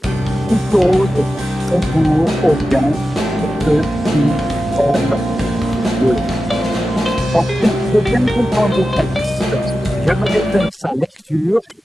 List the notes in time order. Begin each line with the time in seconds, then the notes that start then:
0.03 C2 C3 D#3 G3 D4 G4, kick, open hi-hat
0.27 kick, open hi-hat
0.48 C2 D#3 G3 D4 G4, open hi-hat
0.70 C2 G3 D4 G4, open hi-hat
0.82 kick
0.93 C2, kick, open hi-hat
1.15 G3 D4 G4, open hi-hat
1.37 C2 C3 D#3 G3 D4 G4, open hi-hat
1.60 open hi-hat
1.82 C2 C3 D#3 G3 D4 G4, kick, open hi-hat
2.05 C2, kick, open hi-hat
2.27 C2 D#3 G3 D4 G4, snare, open hi-hat
2.49 C2 D4 G4, open hi-hat
2.53 G3
2.60 kick
2.71 C2, kick, open hi-hat
2.93 C2 G3 D4 G4, open hi-hat
3.16 A1 C3 D#3 G3 D4 G4, snare, open hi-hat
3.39 open hi-hat
3.60 A#1 A#2 D3 A#3 C4 F4, kick, open hi-hat
3.83 kick, open hi-hat
4.05 A#1 D3 A#3 C4 F4, snare, open hi-hat
4.27 A#1 A#3 C4 F4, open hi-hat
4.39 kick
4.50 A#1, kick, open hi-hat
4.72 A#3 C4 F4, open hi-hat
4.94 A#1 A#2 D3 A#3 C4, snare, open hi-hat
4.98 F4
5.17 open hi-hat
5.38 A#1 A#2 D3 A#3 C4 F4, kick, open hi-hat
5.62 A#1, kick, open hi-hat
5.73 kick
5.83 A#1 D3 A#3 C4 F4, snare, open hi-hat
6.05 A#1 A#3 C4 F4, open hi-hat
6.18 kick
6.29 A#1, kick, snare
6.50 A#1 A#3 C4 F4 D5, snare
6.62 C5, snare
6.72 A#1 A#2 D3 A#3 C4 F4, snare
6.96 snare
7.06 C5, snare
7.18 C2 C3, kick, crash
7.40 D#3, open hi-hat
7.49 G#4
7.61 C2 D#3 G4, snare, open hi-hat
7.84 C2 G3, open hi-hat
8.05 C2 D4 G4, kick, open hi-hat
8.28 C2 G4 A#4, kick, open hi-hat
8.52 C2 G3, snare, open hi-hat
8.72 C2 D#3 C5, open hi-hat
8.93 C2 C3 C5, kick, open hi-hat
9.16 C2 D#3 D#5, open hi-hat
9.41 C2 D#3, snare, open hi-hat
9.62 C2 G3, open hi-hat
9.85 C2, kick, open hi-hat
9.93 D5
10.07 C2 G4, kick, open hi-hat
10.26 G3 D5, snare, open hi-hat
10.31 A1
10.52 D#3, open hi-hat
10.60 D5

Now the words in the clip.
qui cause concours au bien de ceux qui aiment Dieu? Ensuite, pour bien comprendre le texte, j'aimerais faire sa lecture,